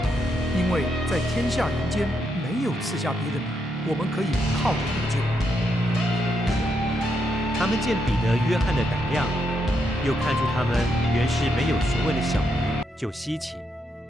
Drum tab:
CC |----------------|x-x-x-x-x-x-x-x-|x-x-x-x-x-x-x-x-|
HH |o---o-----------|----------------|----------------|
SD |----------------|--------o-------|--------o--o----|
BD |o---------------|o---o---o-----o-|o---o---o---o-o-|